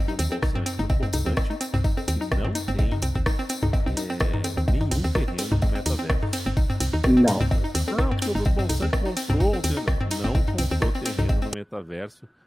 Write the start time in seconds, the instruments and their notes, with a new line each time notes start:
0.08 synth arpeggio sound D#4, tambourine
0.19 fm bass D#2, synth arpeggio sound C4, closed hi-hat, tambourine
0.32 synth arpeggio sound C4, tambourine, low bongo
0.42 fm bass C2, synth arpeggio sound D#4, kick, cross-stick, tambourine, high bongo
0.55 synth arpeggio sound C4, mid tom
0.66 synth arpeggio sound C4, closed hi-hat, tambourine
0.79 fm bass G1, synth arpeggio sound D#4, tambourine
0.89 fm bass C2, synth arpeggio sound C4, kick, tambourine, high bongo
1.03 synth arpeggio sound C4, mid tom, tambourine
1.13 fm bass C2, synth arpeggio sound D#4, closed hi-hat, tambourine, low bongo
1.26 fm bass D#2, synth arpeggio sound C4, tambourine
1.37 synth arpeggio sound C4, kick, cross-stick, tambourine, high bongo
1.50 synth arpeggio sound D#4, tambourine
1.61 synth arpeggio sound C4, closed hi-hat, tambourine
1.74 fm bass C2, synth arpeggio sound C4, mid tom, tambourine
1.84 synth arpeggio sound D#4, kick, tambourine, high bongo
1.97 synth arpeggio sound C4, tambourine, low bongo
2.08 fm bass D#2, synth arpeggio sound C4, closed hi-hat, tambourine
2.21 synth arpeggio sound D#4, tambourine
2.31 fm bass C2, synth arpeggio sound C4, kick, cross-stick, tambourine, high bongo
2.44 synth arpeggio sound C4, mid tom
2.55 synth arpeggio sound D#4, closed hi-hat, tambourine
2.68 fm bass G1, synth arpeggio sound C4, tambourine
2.79 fm bass C2, synth arpeggio sound C4, kick, tambourine, high bongo, low bongo
2.91 synth arpeggio sound D#4, mid tom, tambourine
3.02 fm bass C2, synth arpeggio sound C4, closed hi-hat, tambourine
3.15 fm bass D#2, synth arpeggio sound C4, kick, tambourine
3.26 synth arpeggio sound D#4, kick, cross-stick, tambourine, high bongo
3.39 synth arpeggio sound C4, tambourine
3.49 synth arpeggio sound C4, closed hi-hat, tambourine
3.63 fm bass C2, synth arpeggio sound D#4, mid tom, tambourine, low bongo
3.73 synth arpeggio sound C4, kick, tambourine, high bongo
3.86 fm bass C2, synth arpeggio sound C4, tambourine
3.97 synth arpeggio sound D#4, closed hi-hat, tambourine
4.10 synth arpeggio sound C4, tambourine
4.20 synth arpeggio sound C4, kick, cross-stick, tambourine, high bongo
4.34 synth arpeggio sound D#4, mid tom
4.44 synth arpeggio sound C4, closed hi-hat, tambourine, low bongo
4.57 fm bass D#2, synth arpeggio sound C4, tambourine
4.68 fm bass C2, synth arpeggio sound C4, kick, tambourine, high bongo
4.81 synth arpeggio sound D#4, mid tom, tambourine
4.91 fm bass C2, synth arpeggio sound C4, closed hi-hat, ride, tambourine
5.04 fm bass D#2, synth arpeggio sound C4, tambourine
5.15 synth arpeggio sound D#4, kick, cross-stick, tambourine, high bongo
5.28 synth arpeggio sound C4, tambourine
5.38 synth arpeggio sound C4, closed hi-hat, ride, tambourine, low bongo
5.52 fm bass C2, synth arpeggio sound D#4, mid tom, tambourine
5.62 synth arpeggio sound C4, kick, tambourine, high bongo
5.75 synth arpeggio sound C4, tambourine
5.86 fm bass D#2, synth arpeggio sound D#4, closed hi-hat, ride, tambourine
5.99 synth arpeggio sound C4, tambourine
6.10 fm bass C2, synth arpeggio sound C4, kick, cross-stick, tambourine, high bongo
6.23 synth arpeggio sound D#4, mid tom, low bongo
6.33 synth arpeggio sound C4, closed hi-hat, ride, tambourine
6.46 fm bass G1, synth arpeggio sound C4, tambourine
6.57 fm bass C2, synth arpeggio sound D#4, kick, tambourine, high bongo
6.70 synth arpeggio sound C4, mid tom, tambourine
6.80 fm bass C2, synth arpeggio sound C4, closed hi-hat, ride, tambourine
6.93 fm bass D#2, synth arpeggio sound D#4, tambourine
7.04 synth arpeggio sound C4, kick, cross-stick, tambourine, high bongo, low bongo
7.17 synth arpeggio sound C4, tambourine
7.28 synth arpeggio sound D#4, closed hi-hat, ride, tambourine
7.41 fm bass C2, synth arpeggio sound C4, mid tom, tambourine
7.51 synth arpeggio sound C4, kick, tambourine, high bongo
7.64 synth arpeggio sound D#4, tambourine
7.75 fm bass D#2, synth arpeggio sound C4, closed hi-hat, ride, tambourine
7.88 synth arpeggio sound C4, tambourine, low bongo
7.98 fm bass C2, synth arpeggio sound D#4, kick, cross-stick, tambourine, high bongo
8.11 synth arpeggio sound C4, mid tom
8.22 synth arpeggio sound C4, closed hi-hat, ride, tambourine
8.35 fm bass G1, synth arpeggio sound D#4, tambourine
8.45 fm bass C2, synth arpeggio sound C4, kick, tambourine, high bongo
8.59 synth arpeggio sound C4, mid tom, tambourine
8.69 fm bass C2, synth arpeggio sound D#4, closed hi-hat, ride, tambourine, low bongo
8.82 fm bass D#2, synth arpeggio sound C4, tambourine
8.93 synth arpeggio sound C4, kick, cross-stick, tambourine, high bongo
9.05 synth arpeggio sound D#4, tambourine
9.17 synth arpeggio sound C4, closed hi-hat, ride, tambourine
9.30 fm bass C2, synth arpeggio sound C4, mid tom, tambourine
9.40 synth arpeggio sound D#4, kick, tambourine, high bongo
9.53 synth arpeggio sound C4, tambourine, low bongo
9.64 fm bass D#2, synth arpeggio sound C4, closed hi-hat, ride, tambourine
9.76 synth arpeggio sound D#4, tambourine
9.88 fm bass C2, synth arpeggio sound C4, kick, cross-stick, tambourine, high bongo
10.00 synth arpeggio sound C4, mid tom
10.11 synth arpeggio sound D#4, closed hi-hat, ride, tambourine
10.24 fm bass G1, synth arpeggio sound C4, tambourine
10.35 fm bass C2, synth arpeggio sound C4, kick, tambourine, high bongo, low bongo
10.47 synth arpeggio sound D#4, mid tom, tambourine
10.58 fm bass C2, synth arpeggio sound C4, closed hi-hat, ride, tambourine
10.71 fm bass D#2, synth arpeggio sound C4, tambourine
10.82 synth arpeggio sound D#4, kick, cross-stick, tambourine, high bongo
10.95 synth arpeggio sound C4, tambourine
11.05 synth arpeggio sound C4, closed hi-hat, ride, tambourine
11.19 fm bass C2, synth arpeggio sound D#4, mid tom, tambourine, low bongo
11.29 synth arpeggio sound C4, kick, tambourine, high bongo
11.42 synth arpeggio sound C4, tambourine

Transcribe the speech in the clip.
Bruno Bonsante. Bruno Bonsante, que não tem é, nenhum terreno no metaverso. Não. Não, porque o Bruno Bonsante comprou um terreno. Não comprou terreno no metaverso,